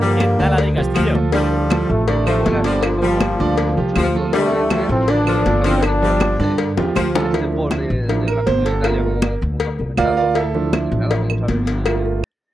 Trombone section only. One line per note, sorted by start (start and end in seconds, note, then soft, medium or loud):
0.00 0.54 D3 medium
0.00 0.55 A#3 loud
1.33 1.85 A2 medium
1.33 1.85 F3 medium
1.89 2.27 C3 medium
1.89 2.27 A3 loud
2.28 2.63 C3 medium
2.28 2.62 A3 loud
2.65 2.83 A#2 medium
2.65 2.84 G3 medium
2.84 4.11 A#2 medium
2.84 4.11 F3 loud
4.35 4.87 D3 medium
4.35 4.86 A3 loud
4.91 5.08 E3 medium
4.91 5.08 C4 loud
5.09 5.65 F3 medium
5.09 5.65 D4 loud
5.66 5.83 E3 medium
5.66 5.83 C4 loud
5.84 6.55 F3 medium
5.84 6.55 D4 loud